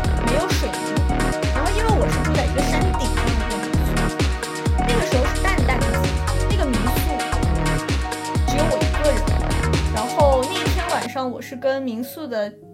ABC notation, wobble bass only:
X:1
M:4/4
L:1/16
Q:"Swing 16ths" 1/4=130
K:Ebm
V:1 name="Wobble bass" clef=bass
E,,,3 z6 E,,,2 z4 z | E,,,3 z3 E,,,3 z6 z | E,,,3 z6 E,,,2 z4 z | E,,,3 z6 z E,,, z4 z |
E,,,3 z6 E,,,2 z4 z | E,,,3 z12 z |]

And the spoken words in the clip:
没有水泥路。然后因为我是住在一个山顶上的一个民宿。那个时候是淡淡季，那个民宿只有我一个人。然后那一天晚上，我是跟民宿的